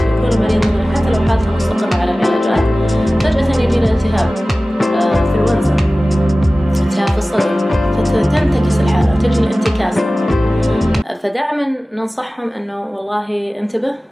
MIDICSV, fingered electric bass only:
0, 0, Header, 1, 2, 480
1, 0, Start_track
1, 0, Key_signature, 0, "minor"
1, 0, Tempo, 645161
1, 1904, Time_signature, 4, 2, 24, 8
1, 8200, End_track
2, 0, Start_track
2, 0, Title_t, "Fingered electric bass"
2, 0, Program_c, 0, 33
2, 0, Note_on_c, 0, 33, 94
2, 292, Note_off_c, 0, 33, 0
2, 357, Note_on_c, 0, 28, 87
2, 1252, Note_off_c, 0, 28, 0
2, 1903, Note_on_c, 0, 33, 94
2, 2212, Note_off_c, 0, 33, 0
2, 2277, Note_on_c, 0, 28, 85
2, 3172, Note_off_c, 0, 28, 0
2, 3820, Note_on_c, 0, 31, 98
2, 4131, Note_off_c, 0, 31, 0
2, 4195, Note_on_c, 0, 38, 88
2, 5091, Note_off_c, 0, 38, 0
2, 5742, Note_on_c, 0, 31, 94
2, 6052, Note_off_c, 0, 31, 0
2, 6120, Note_on_c, 0, 38, 89
2, 7013, Note_off_c, 0, 38, 0
2, 7663, Note_on_c, 0, 33, 100
2, 7972, Note_off_c, 0, 33, 0
2, 8040, Note_on_c, 0, 28, 89
2, 8200, Note_off_c, 0, 28, 0
2, 8200, End_track
0, 0, End_of_file